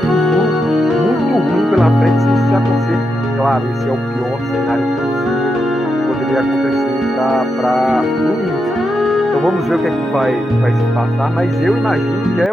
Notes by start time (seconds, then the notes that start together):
Already playing: A#3 F#4
0.03 D#3 A#3 F#4
0.32 A#4
0.62 A#3 D#4
0.90 F4 A#4
1.19 A#3 C#4
1.48 D#4 G#4
1.77 A#2 C#3 A#3 C#4 F4
2.07 A#4
2.36 A#3
2.65 A#4
2.94 A#3
3.23 G#4
3.51 C#3 A#3 F4
3.81 A#4
4.39 C#4
4.54 A#4
4.69 C#4
4.97 F4 G#4
5.26 A#3 F#4
5.55 F4 A#4
5.86 D#4
6.14 C#4
6.28 A#4
6.43 C#4
6.72 G#4
7.02 D#3 A#3
7.30 A#4
7.88 A#3 D#4
8.03 A#4
8.18 A#3 D#4
8.47 F4 G#4
8.75 C3 G#3 A#3 D#4 G#4
9.06 G#4
9.34 F4
9.62 A#3 D#4
9.78 G#4
9.92 C#4
10.22 G#4
10.50 A#2 C#3 A#3 F4
10.80 A#4
11.38 C#4
11.53 A#4
11.67 C#4
11.96 G#4
12.25 F#3 A#3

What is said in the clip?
futuro muito ruim pela frente se isso acontecer. Claro, esse é o pior cenário possível que poderia acontecer para o Inter. Então vamos ver o que é que vai, vai se passar, mas eu imagino que é